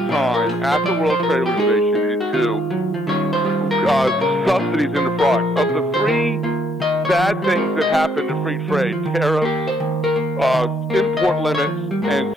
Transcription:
0.09 A#2 F3 D4 F4 D5
0.34 A#4
0.46 F3 G#4
0.72 C5
0.84 F3 D5
1.10 C5
1.20 F3 A#4
1.46 G4
1.57 G#3 D#4 G#4
1.95 D#4
2.21 F#4
2.33 D#3 F4
2.71 F#3
2.94 F3
3.07 D#3 G3 C#4 F4 C#5
3.33 C5
3.45 G3 F4
3.71 A#4
3.83 A#2
4.07 C#5
4.20 C#3 A#4
4.45 C3
4.58 A#2 F3 D4 F4
4.95 F3 C5
5.19 A#4
5.32 F3
5.57 G#4
5.69 C3
5.94 D3 C5
6.06 D#3 A#3 F4 A#4
6.43 A#3 F4
6.80 D#3 D#5
7.05 C#5
7.18 F3
7.42 G3 C5
7.55 G#3 C4 F#4 A#4
7.81 D#5
7.92 C4 C5
8.17 F#4
8.29 D#3
8.68 F#3
8.93 F3
9.05 D#3
9.42 A#3 G4
9.67 C5
9.80 D#3
10.04 A#4
10.16 A#3
10.41 D#5
10.54 D#3
10.90 A#3 A#4
11.17 D#5
11.28 D#3
11.55 C#5
11.66 F3
11.91 G3
12.02 G#2 G#3 A#3 F#4 A#4

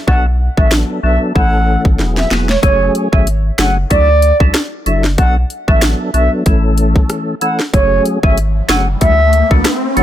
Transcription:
0.07 B1 F#3 B3 D4 A4 F#5, kick
0.57 A1 F#3 B3 D4 A4 E5, kick
0.71 finger snap, snare
1.03 B1 F#3 B3 D4 A4 E5
1.35 A1 E3 A3 C#4 A4 F#5, kick
1.85 G#1, kick
1.99 E1 F#3 B3 E4 G#4, snare
2.17 E5, snare
2.31 E1 F#3 B3 E4 G#4, snare
2.49 C#5, snare
2.63 F#1 F#3 A3 C#4 G#4 C#5, kick, closed hi-hat
2.95 closed hi-hat
3.12 G#1 F#3 A3 C#4 G#4 E5, kick
3.27 closed hi-hat
3.58 F#1 F#3 A3 C#4 G#4 F#5, finger snap, snare, closed hi-hat
3.90 D2 F#3 D4 E4 A4 D5, kick, closed hi-hat
4.22 closed hi-hat
4.40 C#2 F#3 D4 E4 A4, kick
4.54 finger snap, cross-stick, snare, closed hi-hat
4.86 F#1 F#3 D4 E4 A4 E5, closed hi-hat
5.04 snare
5.18 B1 F#3 B3 D4 A4 F#5, kick, closed hi-hat
5.50 closed hi-hat
5.68 A1 F#3 B3 D4 A4 E5, kick
5.82 finger snap, snare, closed hi-hat
6.14 B1 F#3 B3 D4 A4 E5, closed hi-hat
6.46 A1 E3 A3 C#4 A4, kick, closed hi-hat
6.78 closed hi-hat
6.96 kick
7.10 cross-stick, closed hi-hat
7.41 E3 A3 C#4 A4 F#5, closed hi-hat
7.59 snare
7.73 F#1 F#3 A3 C#4 G#4 C#5, kick, closed hi-hat, riser
8.05 closed hi-hat
8.23 G#1 F#3 A3 C#4 G#4 E5, kick
8.38 closed hi-hat
8.69 F#1 F#3 A3 C#4 G#4 F#5, finger snap, snare, closed hi-hat
9.01 D2 E3 A3 D4 F#4 E5, kick, closed hi-hat
9.33 closed hi-hat
9.51 C#2 E3 A3 D4 F#4, kick
9.65 finger snap, cross-stick, snare, closed hi-hat
9.96 F#1 E3 A3 D4 F#4 F#5, closed hi-hat

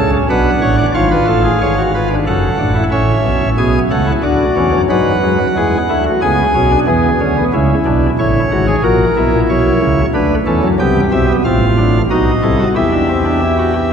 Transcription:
Already playing: C#2 C#3 C#4 A4
0.13 C#4
0.29 B1 B2 D4 B4 F#5
0.61 A1 A2 C#5
0.78 D5
0.94 G#1 G#2 F4 C#5 F5
1.11 B4
1.27 A1 A2 A4
1.45 G#4
1.61 G#1 G#2 G#4 C#5
1.77 F#4
1.95 F4 B4
2.11 D4
2.26 F#1 F#2 C#4 A4 F#5
2.59 A1 A2 D4
2.75 E4
2.91 A1 A2 C#4 C#5 E5
3.24 B1 B2
3.41 A1 A2
3.58 B1 B2 B3 G#4 G#5
3.91 C#2 C#3 A3 A4 F#5
4.07 E4
4.23 D2 D3 D4 F#4 D5
4.57 E2 E3 C#4
4.73 F#2 F#3
4.90 G#2 F#3 G#3 B4 F#5
5.22 F#2 F#3 G#3
5.39 F#3
5.56 E2 E3 G#3 G#4
5.89 D2 D3 A3 E4
6.06 F#4
6.21 C#2 C#3 B3 G#4 G#5
6.55 B1 B2 C#4
6.71 D4
6.87 E2 E3 B3 G#4
7.21 D2 D3 C#4
7.38 B3
7.53 C#2 C#3 C#4 E4
7.86 B1 B2 D4
8.19 A1 A2 E4 C#5
8.51 G#1 G#2 F#4
8.67 G#4
8.83 A#1 A#2 F#4 A#4
9.16 B1 B2 E4
9.33 A#1 A#2
9.49 B1 B2 C#5
9.81 C#2 C#3
10.14 D2 D3 D4 B4
10.46 E2 E3 C#4 A4
10.63 F#2 F#3
10.79 C2 C3 B3 G4 G5
11.11 B1 B2 C4 E5
11.28 B3
11.44 A1 A2 C4 F4 F5
11.77 D4
12.10 B1 B2 D#4 F#4 D#5
12.43 C2 C3 E4 A4
12.60 F#4
12.76 E2 E3 E4 G4 E5
12.92 D4
13.09 C4
13.25 D4
13.42 E4
13.58 F#4
13.75 G4

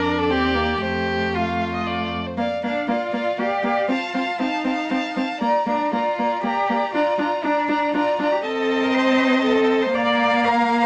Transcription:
Already playing: F2 D4 A#4 D5
0.18 A4
0.30 D#2 C4 G4
0.55 A#3
0.81 F2 A3 G4 C5
1.35 F4 F5
1.74 D#5
1.86 D5
2.27 C5
2.37 A#3 D5 F5
2.63 A#3 D4 D5 F5
2.88 A#3 F4 D5 F5
3.13 A#3 D5 F5
3.38 A#3 G4 D5 F5
3.63 A#3 D5 F5
3.88 C4 F4 F5 A5
4.14 C4 F5 A5
4.40 C4 D#4 F5 A5
4.65 C4 F5 A5
4.90 C4 F5 A5
5.16 C4 F5 A5
5.41 A#3 D5 A#5
5.66 A#3 D4 D5 A#5
5.92 A#3 F4 D5 A#5
6.19 A#3 D5 A#5
6.43 A#3 G4 D5 A#5
6.69 A#3 D5 A#5
6.93 D4 F4 D5 A#5
7.18 D4 D5 A#5
7.44 D4 D5 A#5
7.69 D4 D5 A#5
7.94 D4 F4 D5 A#5
8.19 D4 D5 A#5
8.32 G4
8.44 C4 A4 D#5 A5
8.82 A#4
8.95 C5
9.44 A4
9.82 C5
9.94 A#3 D5 F5 A#5
10.45 A#4
10.82 C5

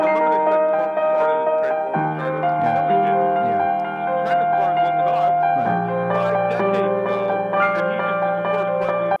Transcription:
Already playing: C2 G3 D#4 A#4 D#5 G5
0.01 A#5 D#6
0.07 C7
0.21 A#4
0.46 D#5
0.73 G5
0.97 D#5
1.20 A#4
1.46 D#5
1.70 G5
1.93 D#2 G5
2.21 C5
2.43 F5
2.66 G5
2.89 G3 F5
3.13 C5
3.36 F5
3.59 G5
3.84 F5
4.07 C5
4.31 F5
4.52 G5
4.77 F5
4.99 C5
5.23 F5
5.43 G5
5.65 A#1 G5
5.88 C5
6.10 D5
6.35 G5
6.59 G3 D5
6.83 C5
7.06 D5
7.29 G5
7.53 D5 G5 D6
7.60 F6 C7
7.77 C5
7.99 D5
8.22 G5
8.45 D5
8.67 C5
8.88 D5
9.11 G5

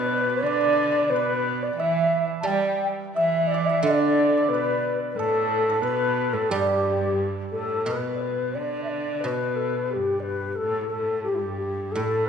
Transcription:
Already playing: B2 A4 B4 D5
0.07 B4
0.14 D5
0.21 B4
0.29 B4
0.42 D3 D5
0.46 D5
0.52 D5
0.61 D5
0.73 D5
0.83 D5
0.92 D5
0.99 D5
1.10 B2 B4
1.16 B4
1.62 D5
1.73 E3 G5
1.78 E5
2.40 G3 A5
2.44 G3 G5
2.48 G5
3.15 E3 E5
3.47 D5
3.51 D5
3.66 E5
3.81 D3 D5
3.86 D5
3.90 E5
3.97 D5
4.37 D5
4.42 D5
4.49 B2 B4
4.54 B4
5.10 B4
5.16 A2 A4
5.70 A4
5.81 B2 B4
6.33 A2 A4
6.49 G2 G3 G4
7.51 A2 A4
7.85 B2 B4
8.14 D5
8.21 B4
8.54 D3 D5
8.83 E5
8.88 D5
9.17 B4 D5
9.24 B2 B4
9.55 A4
9.85 A4
9.90 G4
9.95 G2
10.19 B4 D5
10.52 A4 B4
10.59 A2 A4
10.87 A4
10.92 A2 A4
11.23 G2 G4
11.28 G4
11.34 E4
11.39 G4
11.56 G4
11.60 G4
11.91 A2 A4
11.95 A2

